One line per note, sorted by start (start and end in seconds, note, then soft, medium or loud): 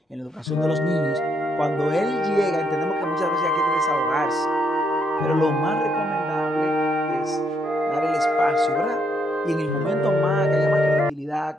0.46 4.36 D#3 soft
0.46 4.38 A#3 soft
0.51 4.41 G4 soft
0.51 4.43 D#5 soft
0.56 5.33 D#3 soft
0.56 3.06 G4 soft
0.56 3.05 A#4 soft
0.56 1.19 D#5 soft
1.18 1.78 F5 soft
1.77 3.04 G5 soft
3.02 4.21 D#4 soft
3.02 5.37 G4 soft
3.02 4.23 C6 medium
4.21 4.79 F4 soft
4.21 5.03 A#5 soft
4.82 5.41 G4 soft
5.02 5.12 C6 soft
5.10 5.19 A#5 soft
5.18 9.09 D#3 soft
5.18 5.30 G#5 soft
5.24 9.14 C4 soft
5.24 9.18 F4 soft
5.24 5.39 A#5 soft
5.33 9.23 F5 soft
5.37 9.56 D#3 soft
5.37 6.34 D#4 soft
5.37 5.96 C5 soft
5.37 6.50 G#5 medium
5.94 7.37 A#4 soft
6.50 7.09 D#4 soft
6.50 7.35 G5 soft
7.08 7.45 F4 soft
7.63 8.77 G#4 soft
7.63 8.77 A#4 soft
7.63 9.27 F5 medium
8.75 9.85 G#4 soft
8.75 9.85 C5 soft
9.67 11.10 D3 soft
9.72 11.10 A#3 soft
9.77 11.10 F4 soft
9.81 11.10 F5 soft
9.85 11.10 D3 soft
9.85 11.01 G4 medium
9.85 11.00 A#4 soft
9.85 10.45 D5 medium
10.43 11.01 D#5 medium
10.99 11.10 F4 soft
10.99 11.10 D5 soft
10.99 11.10 F5 medium